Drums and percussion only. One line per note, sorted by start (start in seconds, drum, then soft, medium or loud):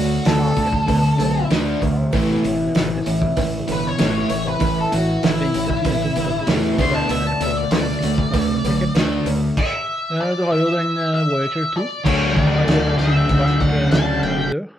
0.25 snare loud
0.25 open hi-hat medium
0.25 cowbell medium
0.57 kick medium
0.57 open hi-hat medium
0.73 kick medium
0.88 kick medium
0.88 open hi-hat medium
0.88 cowbell medium
1.20 open hi-hat medium
1.20 cowbell medium
1.51 snare loud
1.51 open hi-hat medium
1.51 cowbell medium
1.82 kick medium
1.82 open hi-hat medium
1.82 cowbell medium
2.13 kick loud
2.13 open hi-hat medium
2.13 cowbell medium
2.45 open hi-hat medium
2.75 snare loud
2.75 open hi-hat medium
2.75 cowbell medium
3.06 open hi-hat medium
3.22 kick medium
3.37 kick loud
3.37 open hi-hat medium
3.37 cowbell medium
3.68 open hi-hat medium
3.68 cowbell medium
3.98 snare loud
3.98 open hi-hat medium
3.98 cowbell medium
4.30 open hi-hat medium
4.30 cowbell medium
4.60 kick loud
4.60 open hi-hat medium
4.60 cowbell medium
4.92 open hi-hat medium
5.23 snare loud
5.23 open hi-hat medium
5.23 cowbell medium
5.54 open hi-hat medium
5.70 kick medium
5.85 kick loud
5.85 open hi-hat medium
5.85 cowbell medium
6.16 open hi-hat medium
6.16 cowbell medium
6.47 snare loud
6.47 open hi-hat medium
6.47 cowbell medium
6.78 kick loud
6.78 open hi-hat medium
6.78 cowbell medium
7.09 open hi-hat medium
7.09 cowbell medium
7.41 open hi-hat medium
7.71 snare loud
7.71 open hi-hat medium
7.71 cowbell medium
8.02 open hi-hat medium
8.18 kick medium
8.34 kick loud
8.34 open hi-hat medium
8.34 cowbell medium
8.65 open hi-hat medium
8.65 cowbell medium
8.95 snare loud
8.95 open hi-hat medium
8.95 cowbell medium
9.26 open hi-hat medium
9.26 cowbell medium
9.57 kick loud
9.57 crash loud
12.06 kick loud
12.06 crash loud
12.06 crash medium
12.37 kick medium
12.37 crash medium
12.68 snare loud
12.68 crash medium
12.99 snare soft
12.99 crash medium
13.29 kick medium
13.29 crash medium
13.46 snare soft
13.61 kick medium
13.61 crash medium
13.91 snare loud
13.91 crash medium
14.23 crash medium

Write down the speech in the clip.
plages med å få fiksa ting eller få respons på ting, og du sitter og venter tynne tommeltott, og du ser bare den der progress-baren tikke sakte, men sikkert. Eh, Du har jo den eh, Voyager 2, som har eh, en stund nå vært død.